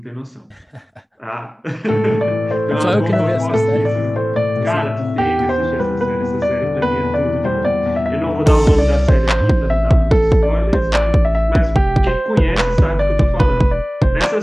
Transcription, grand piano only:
1.89 2.18 A4 loud
2.21 2.49 D5 medium
2.51 2.68 C5 medium
2.71 3.10 C5 medium
3.13 3.51 E5 medium
3.54 3.83 A4 loud
3.85 4.13 D5 medium
4.16 4.33 C5 medium
4.36 4.66 D5 medium
4.67 4.75 E5 medium
4.77 5.16 E5 medium
5.18 5.48 G4 loud
5.49 5.78 C5 medium
5.79 5.97 B4 medium
6.01 6.39 B4 medium
6.42 6.80 D5 medium
6.82 7.12 B4 loud
7.14 7.42 D5 medium
7.45 7.62 C5 medium
7.65 7.94 D5 medium
7.96 8.04 E5 medium
8.06 8.44 E5 medium
8.46 8.76 A4 loud
8.79 9.07 D5 medium
9.08 9.25 C5 medium
9.28 9.67 C5 medium
9.70 10.09 E5 medium
10.11 10.41 A4 loud
10.43 10.71 D5 medium
10.73 10.90 C5 medium
10.94 11.23 D5 medium
11.25 11.33 E5 medium
11.35 11.73 E5 medium
11.76 12.05 G4 loud
12.07 12.35 C5 medium
12.37 12.54 B4 medium
12.58 12.97 B4 medium
12.99 13.38 D5 medium
13.39 13.69 B4 loud
13.71 14.00 D5 medium
14.02 14.19 C5 medium
14.22 14.41 D5 medium

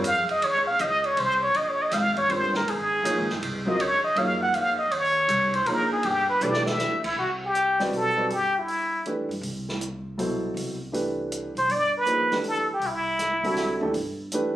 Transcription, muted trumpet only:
0.07 0.29 F5 loud
0.31 0.46 D#5 loud
0.44 0.66 C#5 medium
0.67 0.82 F5 loud
0.81 1.07 D#5 medium
1.06 1.21 C#5 loud
1.19 1.42 C5 loud
1.43 1.58 C#5 loud
1.57 1.70 D#5 loud
1.69 1.83 C#5 medium
1.82 1.95 D#5 medium
1.93 2.17 F5 loud
2.17 2.32 C#5 medium
2.31 2.55 C5 medium
2.56 2.71 A#4 medium
2.69 3.30 G#4 medium
3.68 3.82 D#5 medium
3.81 4.04 C#5 loud
4.04 4.19 D#5 loud
4.18 4.42 F5 medium
4.43 4.56 F#5 loud
4.55 4.78 F5 loud
4.79 4.93 D#5 medium
4.92 5.57 C#5 medium
5.55 5.68 C5 loud
5.67 5.92 A#4 medium
5.92 6.07 G#4 loud
6.06 6.29 G4 medium
6.29 6.44 B4 medium
6.43 6.68 D5 medium
6.67 7.04 E5 loud
7.05 7.16 E4 medium
7.19 7.29 F#4 medium
7.45 7.90 G4 medium
7.97 8.34 A4 loud
8.33 8.60 G4 loud
8.59 9.07 E4 medium
11.58 11.73 C5 medium
11.71 11.94 D5 loud
11.97 12.42 B4 medium
12.47 12.68 A4 medium
12.74 12.88 G4 medium
12.87 13.84 E4 medium

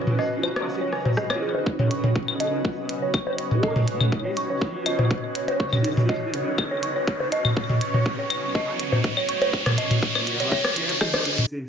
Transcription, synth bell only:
0.19 0.27 D#5 loud
0.81 0.89 C#5 medium
0.93 0.98 G#5 medium
1.06 1.09 C#5 medium
1.17 1.26 D#5 medium
1.30 1.33 C#5 medium
1.42 1.48 G#4 medium
1.79 1.87 C#5 medium
1.91 1.94 C#6 medium
2.04 2.07 C#5 medium
2.40 2.49 D#5 loud
3.02 3.10 C#5 medium
3.14 3.17 C#6 medium
3.27 3.30 C#5 medium
3.63 3.72 D#5 loud
4.25 4.33 C#5 medium
4.37 4.40 C#6 medium
4.50 4.53 C#5 medium
4.86 4.95 D#5 loud
5.48 5.56 C#5 medium
5.60 5.63 C#6 medium
5.73 5.76 C#5 medium
6.09 6.18 D#5 loud
6.71 6.79 C#5 medium
6.83 6.86 C#6 medium
6.96 6.99 C#5 medium
7.32 7.41 D#5 loud
7.94 8.02 C#5 medium
8.06 8.09 C#6 medium
8.19 8.22 C#5 medium
8.55 8.64 D#5 loud
9.17 9.25 C#5 medium
9.29 9.32 C#6 medium
9.42 9.45 C#5 medium
9.78 9.87 D#5 medium
10.40 10.48 C#5 medium
10.52 10.60 C#5 loud
10.65 10.68 C#5 medium
11.01 11.09 D#5 loud

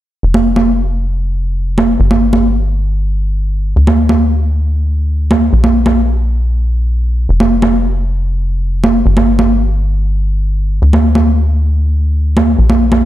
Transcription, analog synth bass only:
0.23 1.98 F1 medium
2.00 3.74 G1 medium
3.76 5.51 D2 medium
5.53 7.27 A#1 medium
7.29 9.03 F1 medium
9.06 10.80 G1 medium
10.82 12.56 D2 medium
12.59 13.05 A#1 medium

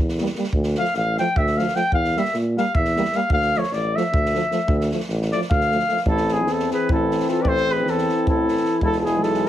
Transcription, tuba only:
0.00 0.29 E2 medium
0.54 0.77 D2 medium
0.95 1.18 A1 medium
1.36 1.67 D2 medium
1.93 2.16 E2 medium
2.34 2.57 A#2 medium
2.75 3.06 E2 medium
3.30 3.53 D2 medium
3.71 3.95 A1 medium
4.12 4.43 D2 medium
4.68 4.91 D2 medium
5.09 5.32 A1 medium
5.50 5.81 D2 medium
6.06 6.49 A1 loud
6.47 6.70 E2 medium
6.90 7.20 A1 medium
7.44 7.87 A1 medium
7.86 8.08 E2 medium
8.27 8.57 A1 medium
8.81 9.25 E1 loud
9.23 9.46 B1 medium

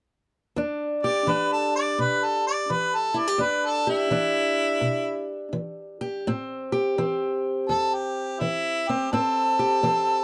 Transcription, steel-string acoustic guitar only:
0.56 1.22 E2 medium
0.56 1.28 D4 medium
1.04 3.14 G4 medium
1.27 1.93 E3 medium
1.27 3.38 D4 medium
1.98 2.64 B2 medium
2.70 3.36 E3 medium
3.14 3.28 E4 medium
3.28 3.40 G4 medium
3.38 4.05 E2 medium
3.38 4.10 D4 medium
3.87 6.01 G4 medium
4.11 4.77 E3 medium
4.11 6.22 D4 medium
4.81 5.48 B2 medium
5.53 6.19 E3 medium
6.01 6.30 G4 medium
6.27 6.92 A2 medium
6.27 6.98 C4 medium
6.72 9.16 G4 medium
6.98 7.63 E3 medium
6.98 8.86 C4 medium
7.69 8.34 E2 medium
8.41 9.06 E3 medium
8.89 9.09 C4 medium
9.13 9.77 A2 medium
9.13 9.83 C4 medium
9.59 10.23 G4 medium
9.83 10.23 E3 medium
9.83 10.23 C4 medium

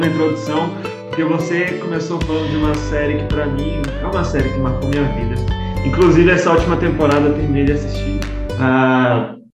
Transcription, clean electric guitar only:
0.03 0.56 C5 medium
0.56 0.64 B4 medium
0.85 0.92 A4 medium
1.13 1.50 C5 medium
1.50 1.64 B4 medium
2.23 2.76 B4 medium
2.77 3.27 B4 medium
3.32 3.87 B4 medium
3.88 4.41 D5 medium
4.42 4.97 C5 medium
4.97 5.50 A4 medium
5.51 6.28 A4 medium

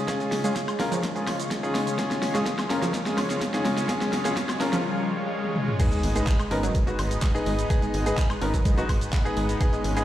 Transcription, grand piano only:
0.08 0.41 C#4 medium
0.08 0.41 F4 medium
0.08 0.41 G#4 loud
0.44 0.56 C#4 medium
0.44 0.56 F4 medium
0.44 0.56 G#4 medium
0.80 0.92 C#4 medium
0.80 0.92 F4 medium
0.80 0.92 A#4 medium
1.16 1.27 C#4 medium
1.16 1.27 F4 medium
1.16 1.27 G#4 medium
1.63 1.96 C#4 medium
1.63 1.96 F4 medium
1.63 1.96 G#4 loud
1.99 2.32 C#4 loud
1.99 2.32 F4 medium
1.99 2.32 G#4 loud
2.35 2.46 C#4 medium
2.35 2.46 F4 medium
2.35 2.46 G#4 medium
2.70 2.82 C#4 medium
2.70 2.82 F4 medium
2.70 2.82 A#4 medium
3.06 3.17 C#4 medium
3.06 3.17 F4 medium
3.06 3.18 G#4 medium
3.54 3.86 C#4 medium
3.54 3.86 F4 medium
3.54 3.86 G#4 loud
3.89 4.22 C#4 loud
3.89 4.22 F4 medium
3.89 4.22 G#4 loud
4.25 4.37 C#4 medium
4.25 4.37 F4 medium
4.25 4.37 G#4 medium
4.60 4.73 C#4 medium
4.60 4.73 F4 medium
4.60 4.73 A#4 medium
5.80 6.13 B3 medium
5.80 6.13 D#4 medium
5.80 6.13 G#4 loud
6.16 6.27 B3 medium
6.16 6.27 D#4 medium
6.16 6.27 G#4 medium
6.51 6.63 B3 medium
6.51 6.63 D#4 medium
6.51 6.63 A#4 medium
6.87 6.98 B3 medium
6.87 6.98 D#4 medium
6.87 6.98 F#4 medium
7.35 7.67 B3 medium
7.35 7.67 D#4 medium
7.35 7.67 G#4 loud
7.70 8.03 B3 loud
7.70 8.03 D#4 medium
7.70 8.03 G#4 loud
8.06 8.18 B3 medium
8.06 8.18 D#4 medium
8.06 8.18 G#4 medium
8.42 8.54 B3 medium
8.42 8.54 D#4 medium
8.42 8.54 A#4 medium
8.78 8.89 B3 medium
8.78 8.89 D#4 medium
8.78 8.89 F#4 medium
9.25 9.58 B3 medium
9.25 9.58 D#4 medium
9.25 9.58 G#4 loud
9.61 9.94 B3 loud
9.61 9.94 D#4 medium
9.61 9.94 G#4 loud
9.97 10.04 B3 medium
9.97 10.04 D#4 medium
9.97 10.04 G#4 medium

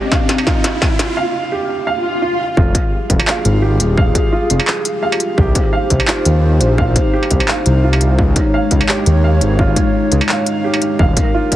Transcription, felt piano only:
0.12 0.45 F5 medium
0.46 0.63 F4 medium
1.17 1.50 F5 medium
1.52 1.69 G4 medium
1.87 2.20 F5 medium
2.22 2.39 F4 medium
2.57 2.74 F4 medium
3.27 3.61 F5 medium
3.62 3.79 G4 medium
3.97 4.31 F5 medium
4.32 4.49 F4 medium
5.03 5.36 F5 medium
5.38 5.54 G4 medium
5.73 6.06 F5 medium
6.08 6.25 F4 medium
6.78 7.12 F5 medium
7.13 7.30 G4 medium
7.49 7.82 F5 medium
7.84 8.00 F4 medium
8.54 8.87 F5 medium
8.89 9.06 G4 medium
9.24 9.57 F5 medium
9.59 9.76 F4 medium
10.29 10.63 F5 medium
10.64 10.81 G4 medium
10.99 11.33 F5 medium
11.34 11.51 F4 medium

